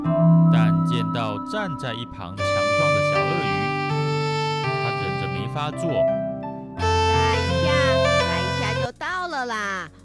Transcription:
<<
  \new Staff \with { instrumentName = "Flute section" } { \time 3/4 \key g \mixolydian \tempo 4 = 82 <d'' b'' e'''>2. | r2. | r2. | <f'' a'' g'''>2. | }
  \new Staff \with { instrumentName = "Fiddle" } { \time 3/4 \key g \mixolydian r2. | d''4 g'4 a'4 | g'4 r2 | a'8. b'16 c''8. d''16 b'8. c''16 | }
  \new Staff \with { instrumentName = "Harp" } { \time 3/4 \key g \mixolydian <e c'>2 r4 | r2. | r4. d''16 e''16 g''8 a''8 | r2. | }
  \new Staff \with { instrumentName = "Harp" } { \clef bass \time 3/4 \key g \mixolydian r2. | g,8 d8 b8 d'8 d4 | c8 g8 c'8 e'8 g4 | f,8 c8 f8 a8 c4 | }
>>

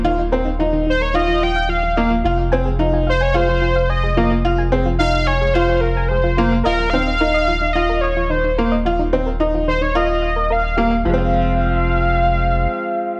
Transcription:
<<
  \new Staff \with { instrumentName = "Soft synth lead" } { \time 4/4 \key f \minor \tempo 4 = 109 r4. c''16 des''16 ees''8 g''8 f''8. r16 | r4. c''16 des''16 c''4 ees''8. r16 | r4 f''8 des''8 c''8 bes'8 c''8. r16 | bes'8 f''4. ees''8 des''8 c''8. r16 |
r4. c''16 des''16 ees''4 f''8. r16 | f''1 | }
  \new Staff \with { instrumentName = "Synth arpeggio sound" } { \time 4/4 \key f \minor ees'16 ees'16 bes'16 ees'16 f'16 ees'16 ees'16 bes'16 ees'16 f'16 f'16 f''16 f'16 f'16 ees''16 f'16 | f'16 f''16 aes''16 aes'16 f'16 f'16 f''16 aes''16 aes'16 f'16 f'16 f''16 aes''16 aes'16 f'16 f'16 | f''16 aes''16 aes'16 f'16 f'16 f''16 aes''16 aes'16 f'16 f'16 f''16 aes''16 aes'16 f'16 f'16 f''16 | ees''16 f'16 ees'16 ees'16 bes'16 ees''16 f'16 ees'16 ees'16 bes'16 ees''16 f'16 ees'16 ees'16 bes'16 ees''16 |
f'16 ees'16 ees'16 bes'16 ees''16 f'16 ees'16 ees'16 bes'16 ees''16 f''16 bes'16 bes'16 f''16 g'16 f''16 | f'8 r2. r8 | }
  \new Staff \with { instrumentName = "Upright piano" } { \time 4/4 \key f \minor f'8 c'8 ees'4 f'4 r8 bes8 | f'8 c'8 ees'4 f'4 r8 bes8 | f'8 c'8 ees'4 f'4 r8 bes8 | f'8 c'8 ees'4 f'4 r8 bes8 |
f'8 c'8 ees'4 f'4 r8 bes8 | <f aes c' f'>1 | }
  \new Staff \with { instrumentName = "Sub bass" } { \clef bass \time 4/4 \key f \minor ees,,1 | f,,1~ | f,,1 | ees,,1~ |
ees,,1 | f,,2. r4 | }
>>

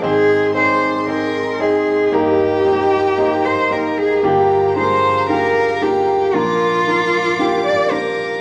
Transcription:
<<
  \new Staff \with { instrumentName = "String section" } { \time 4/4 \key aes \lydian \tempo 4 = 114 << { <ees' c'''>1 | <ees'' bes''>1 | <f'' bes''>1 | <f'' d'''>1 | } \\ { aes'1 | g'1~ | g'1 | bes'1 | } >> }
  \new Staff \with { instrumentName = "Cello" } { \time 4/4 \key aes \lydian aes'4 c''4 bes'4 aes'4 | g'2~ g'8 c''8 bes'8 aes'8 | g'4 c''4 bes'4 g'4 | f'2~ f'8 d''8 bes'4 | }
  \new Staff \with { instrumentName = "Grand piano" } { \time 4/4 \key aes \lydian <c' ees' aes' c''>4 <c' ees' aes' des'' d''>4 <c' ees' aes' c''>4 <c' ees' aes' ees''>4 | <bes ees' g' bes'>4 <bes ees' f' g' c''>4 <bes ees' g' c''>4 <bes ees' g' bes'>4 | <bes d' f' g'>4 <bes d' f' aes' bes'>4 <bes d' f' g'>4 <bes d' f' g'>4 | <bes d' f' bes'>4 <bes d' f' bes'>4 <bes d' f' g'>4 <bes d' f' c''>4 | }
  \new Staff \with { instrumentName = "Grand piano" } { \clef bass \time 4/4 \key aes \lydian <aes, ees>4. r2 r8 | <g, g>4. r2 r8 | <g, d>4. r2 r8 | <bes, f>4. r2 r8 | }
>>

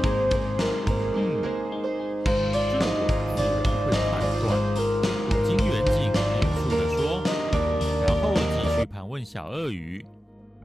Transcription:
<<
  \new Staff \with { instrumentName = "Glockenspiel" } { \time 4/4 \key aes \lydian \tempo 4 = 108 c'''4 bes''8 bes''2 r8 | c'''8 d'''8 ees'''4 d'''8 d'''8 ees'''8 d'''8 | c'''8 bes''4 bes''8 c'''4 d'''8. r16 | bes''4 ees'''8 d'''4. ees'''8 d'''8 | }
  \new Staff \with { instrumentName = "Soft synth lead" } { \time 4/4 \key aes \lydian c''4 bes'8 bes'2 r8 | c''8 d''8 ees''4 d''8 d''8 ees''8 d''8 | c''8 bes'4 bes'8 c''4 d''8. r16 | bes'4 ees''8 d''4. ees''8 d''8 | }
  \new Staff \with { instrumentName = "Clean electric guitar" } { \time 4/4 \key aes \lydian aes8 aes'8 ees'8 aes'8 ees'8 aes'8 ees'8 aes'8 | aes8 f'8 ees'8 c''8 ees'8 f'8 c''8 f'8 | aes8 f'8 ees'8 c''8 ees'8 f'8 c''8 ees8 | ees8 g'8 d'8 bes'8 d'8 g'8 bes'8 g'8 | }
  \new Staff \with { instrumentName = "Twelve-string acoustic guitar" } { \time 4/4 \key aes \lydian <aes bes ees' aes' c''>8 <bes ees' aes' c''>4 <bes ees' aes' c''>8 <bes ees' aes' c''>8 <aes bes ees' aes' c''>8. <ees' aes' c''>8. | <aes ees' f' c''>4. <aes ees' f' c''>4 <aes ees' f' c''>8 <aes ees' f' c''>8 <aes ees' f' c''>16 <ees' f' c''>16 | <aes ees' f' c''>4. <aes ees' f' c''>4 <aes ees' f' c''>8 <aes ees' f' c''>8 <bes d' g' bes'>16 <d' g' bes'>16 | <ees bes d' g' bes'>4. <bes d' g' bes'>4 <bes d' g' bes'>8 <bes d' g' bes'>8 <bes d' g' bes'>16 <d' g' bes'>16 | }
  \new Staff \with { instrumentName = "Picked electric bass" } { \clef bass \time 4/4 \key aes \lydian aes,,4~ aes,,16 r16 aes,,8 r2 | aes,,4~ aes,,16 r16 aes,,8 aes,,8 aes,,8 aes,,8 aes,,8 | aes,,4~ aes,,16 r16 aes,,8 aes,,8 aes,,8 aes,,8 ees,8~ | ees,4~ ees,16 r16 ees,8 ees,8 ees,8 ees,8 ees,8 | }
  \new DrumStaff \with { instrumentName = "Drums" } \drummode { \time 4/4 <hh bd>8 <hh bd>8 <hh sn>8 <hh bd>8 r4 r4 | <cymc bd>8 hh8 <hh sn>8 <hh bd>8 hh8 <hh bd>8 <hh sn>8 hho8 | hh8 hh8 <hh sn>8 <hh bd>8 <hh bd>8 <hh bd>8 <hh sn>8 <hho bd>8 | hh8 hh8 <hh sn>8 <hh bd>8 hh8 <hh bd>8 <hh sn>8 hho8 | }
>>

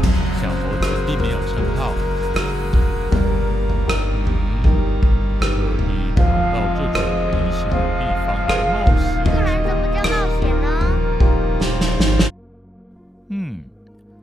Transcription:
<<
  \new Staff \with { instrumentName = "Flugelhorn" } { \time 4/4 \key ees \mixolydian \tempo 4 = 78 r8 c''4 bes'2 bes'8~ | bes'4. r2 r8 | f''8. ees''4~ ees''16 f''2 | ees''4 bes'2 c''4 | }
  \new Staff \with { instrumentName = "Grand piano" } { \time 4/4 \key ees \mixolydian ges4 <ges' aes' bes'>4 <ges' aes' bes'>4 <ges' aes' bes'>4 | g4 <ees' g' bes'>4 <ees' g' bes'>4 <ees' g' bes'>4 | f4 <f' aes' c''>4 <f' aes' c''>4 <f' aes' c''>8 ees8~ | ees8 <ees' f' g'>4 <ees' f' g'>4 <ees' f' g'>4 ees8 | }
  \new Staff \with { instrumentName = "Nylon-string guitar" } { \time 4/4 \key ees \mixolydian ges8 des'8 ges'8 bes'8 aes8 ges'8 bes'8 ges'8 | g,8 bes8 ees'8 g'8 g8 ees'8 g'8 ees'8 | f8 c'8 f'8 aes'8 c'8 f'8 aes'8 ees8 | ees8 bes8 ees'8 g'8 f8 ees'8 g'8 ees'8 | }
  \new Staff \with { instrumentName = "Pipe organ" } { \time 4/4 \key ees \mixolydian ges'1 | g'1 | f'1~ | f'1 | }
  \new Staff \with { instrumentName = "Pipe organ" } { \clef bass \time 4/4 \key ees \mixolydian << { bes1~ | bes1 | aes2.~ aes8 bes8~ | bes1 | } \\ { <des aes>1 | <ees g>1 | <c f>2.~ <c f>8 <ees g>8~ | <ees g>1 | } >> }
  \new Staff \with { instrumentName = "Sub bass" } { \clef bass \time 4/4 \key ees \mixolydian ges,,4 ges,,4. ges,,8 ges,,8 f,,8 | g,,4 g,,4. g,,8 g,,8 ees,,8 | f,,4 f,,4. f,,8 f,,8 ees,,8~ | ees,,4 ees,,4. ees,,8 ees,,8 aes,,8 | }
  \new DrumStaff \with { instrumentName = "Drums" } \drummode { \time 4/4 <cymc bd tomfh>4 ss8 tomfh8 tomfh4 ss8 <bd tomfh>8 | tomfh8. tomfh16 ss8 tomfh8 <bd tomfh>8 bd8 ss8 tomfh8 | <bd tomfh>4 ss8 tomfh8 tomfh4 ss8 <bd tomfh>8 | tomfh4 ss8 tomfh8 tomfh8 bd8 sn16 sn16 sn16 sn16 | }
>>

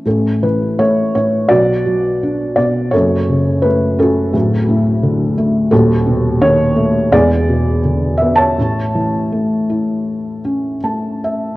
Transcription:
<<
  \new Staff \with { instrumentName = "Felt piano" } { \time 4/4 \key a \major \tempo 4 = 84 << { a'8 b'8 cis''8 cis''8 d''4. d''8 | cis''4 b'8 a'2 r8 | a'4 cis''4 d''4 r8 e''16 a''16~ | a''2. a''8 e''8 | } \\ { cis'2 fis'2 | a'4. fis'2 r8 | fis'2 gis'4.~ gis'16 cis''16~ | cis''2. r4 | } >> }
  \new Staff \with { instrumentName = "Felt piano" } { \clef bass \time 4/4 \key a \major <a,, a,>8 e8 a8 a,8 <b,, b,>8 fis8 d'8 b,8 | <fis,, fis,>8 cis8 a8 cis'8 <d,, d,>8 a,8 d8 a8 | <dis,, dis,>8 b,8 dis8 a8 <e,, e,>8 b,8 d8 b8 | <a,, a,>8 e8 a8 e'4 cis'8 a4 | }
>>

